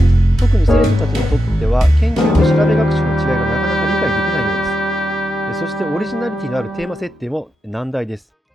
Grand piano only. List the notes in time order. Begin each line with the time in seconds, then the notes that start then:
0.68 A#3 D#4 G#4 C#5
2.17 C#2 F3 A#3 D#4 G#4
2.29 D#2 D#3
2.34 G3 C#4
2.39 F4 C5